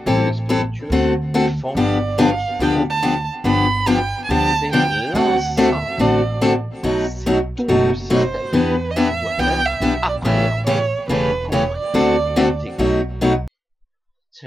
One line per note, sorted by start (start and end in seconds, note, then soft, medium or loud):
0.06 0.74 A1 medium
0.06 0.27 E3 medium
0.06 0.28 G3 medium
0.06 0.28 C4 medium
0.06 0.28 E4 medium
0.06 0.28 A4 medium
0.49 0.60 E3 medium
0.49 0.60 G3 medium
0.49 0.60 C4 medium
0.49 0.61 E4 medium
0.49 0.61 A4 medium
0.90 1.58 D2 medium
0.90 1.12 D3 medium
0.90 1.13 A3 medium
0.90 1.13 C4 medium
0.90 1.13 F#4 medium
0.90 1.13 A4 medium
1.34 1.45 D3 medium
1.34 1.45 A3 medium
1.34 1.45 C4 medium
1.34 1.45 F#4 medium
1.34 1.45 A4 medium
1.75 2.43 G1 medium
1.75 1.97 D3 medium
1.75 1.97 F3 medium
1.75 1.97 B3 medium
1.75 1.97 D4 medium
1.75 1.98 G4 medium
1.75 2.22 D5 medium
2.18 2.29 D3 medium
2.18 2.29 F3 medium
2.18 2.29 B3 medium
2.18 2.29 D4 medium
2.18 2.29 G4 medium
2.18 2.62 F5 medium
2.59 3.27 D2 medium
2.59 2.81 D3 medium
2.59 2.81 F3 medium
2.59 2.82 B3 medium
2.59 2.82 D4 medium
2.59 2.82 G4 medium
2.59 2.74 G5 medium
2.90 3.28 A5 medium
3.03 3.14 D3 medium
3.03 3.14 F3 medium
3.03 3.14 B3 medium
3.03 3.14 D4 medium
3.03 3.14 G4 medium
3.44 4.12 G1 medium
3.44 3.65 D3 medium
3.44 3.66 F3 medium
3.44 3.66 B3 medium
3.44 3.66 D4 medium
3.44 3.66 G4 medium
3.44 3.89 B5 medium
3.86 3.98 D3 medium
3.86 3.98 F3 medium
3.86 3.98 B3 medium
3.86 3.98 D4 medium
3.86 3.98 G4 medium
3.86 4.24 G5 medium
4.24 4.32 G#5 medium
4.29 4.97 D2 medium
4.29 4.50 D3 medium
4.29 4.51 F3 medium
4.29 4.51 B3 medium
4.29 4.51 D4 medium
4.29 4.51 G4 medium
4.29 4.72 A5 loud
4.72 4.83 D3 medium
4.72 4.83 F3 medium
4.72 4.84 B3 medium
4.72 4.84 D4 medium
4.72 4.84 G4 medium
4.72 5.11 G5 medium
5.14 5.82 D2 medium
5.14 5.35 D3 medium
5.14 5.36 A3 medium
5.14 5.36 C4 medium
5.14 5.36 F#4 medium
5.14 5.36 A4 medium
5.14 5.54 F#5 medium
5.57 5.68 D3 medium
5.57 5.68 A3 medium
5.57 5.68 C4 medium
5.57 5.69 F#4 medium
5.57 5.69 A4 medium
5.57 6.02 E5 medium
5.98 6.66 A1 medium
5.98 6.20 D3 medium
5.98 6.20 A3 medium
5.98 6.20 C4 medium
5.98 6.20 F#4 medium
5.98 6.21 A4 medium
5.98 6.42 D5 medium
6.41 6.52 D3 medium
6.41 6.53 A3 medium
6.41 6.52 C4 medium
6.41 6.53 F#4 medium
6.41 6.53 A4 medium
6.83 7.51 B1 medium
6.83 7.05 B2 medium
6.83 7.05 F#3 medium
6.83 7.05 A3 medium
6.83 7.05 D#4 medium
6.83 7.05 F#4 medium
7.26 7.37 B2 medium
7.26 7.37 F#3 medium
7.26 7.37 A3 medium
7.26 7.37 D#4 medium
7.26 7.38 F#4 medium
7.68 8.36 F#1 medium
7.68 7.89 B2 medium
7.68 7.90 F#3 medium
7.68 7.90 A3 medium
7.68 7.90 D#4 medium
7.68 7.90 F#4 medium
8.10 8.22 B2 medium
8.10 8.22 F#3 medium
8.10 8.22 A3 medium
8.10 8.22 D#4 medium
8.10 8.22 F#4 medium
8.10 8.56 C5 medium
8.53 9.21 E2 medium
8.53 8.74 E3 medium
8.53 8.74 B3 medium
8.53 8.75 D4 medium
8.53 8.75 G4 medium
8.53 8.92 B4 medium
8.91 8.98 D#5 medium
8.96 9.07 E3 medium
8.96 9.07 B3 medium
8.96 9.08 D4 medium
8.96 9.08 G4 medium
8.96 9.41 E5 medium
9.38 9.74 C2 medium
9.38 9.60 E3 medium
9.38 9.60 B3 medium
9.38 9.60 D4 medium
9.38 9.60 G4 medium
9.38 9.67 G5 loud
9.66 10.08 E5 medium
9.80 10.17 B1 medium
9.80 9.92 E3 medium
9.80 9.93 B3 medium
9.80 9.93 D4 medium
9.80 9.93 G4 medium
10.09 10.16 D5 medium
10.23 10.91 A1 medium
10.23 10.45 C#3 medium
10.23 10.45 E3 medium
10.23 10.45 A3 medium
10.23 10.46 C#4 medium
10.23 10.46 G4 medium
10.23 10.64 E5 medium
10.67 10.77 C#3 medium
10.67 10.78 E3 medium
10.67 10.78 A3 medium
10.67 10.78 C#4 medium
10.67 10.78 G4 medium
10.67 11.06 C#5 medium
11.08 11.76 E1 medium
11.08 11.30 C#3 medium
11.08 11.30 E3 medium
11.08 11.30 A3 medium
11.08 11.31 C#4 medium
11.08 11.31 G4 medium
11.08 11.49 B4 medium
11.52 11.63 C#3 medium
11.52 11.63 E3 medium
11.52 11.63 A3 medium
11.52 11.63 C#4 medium
11.52 11.63 G4 medium
11.52 11.76 C#5 medium
11.78 12.59 D5 medium
11.94 12.62 D2 medium
11.94 12.15 D3 medium
11.94 12.15 A3 medium
11.94 12.15 C4 medium
11.94 12.15 F#4 medium
11.94 12.15 A4 medium
12.36 12.47 D3 medium
12.36 12.47 A3 medium
12.36 12.47 C4 medium
12.36 12.48 F#4 medium
12.36 12.48 A4 medium
12.78 13.46 B1 medium
12.78 13.00 B2 medium
12.78 13.00 F#3 medium
12.78 13.00 A3 medium
12.78 13.00 D#4 medium
12.78 13.00 F#4 medium
13.21 13.32 B2 medium
13.21 13.32 F#3 medium
13.21 13.32 A3 medium
13.21 13.33 D#4 medium
13.21 13.33 F#4 medium